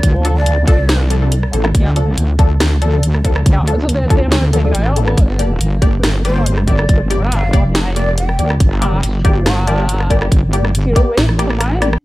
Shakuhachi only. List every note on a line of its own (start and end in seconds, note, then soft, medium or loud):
0.00 0.15 D5 medium
0.36 0.66 D5 loud
0.67 1.00 D5 loud
6.25 6.58 C5 medium
6.68 7.00 D5 medium
6.68 6.72 F5 medium
7.32 7.65 F5 loud
7.96 8.16 D5 loud
8.18 8.50 G5 medium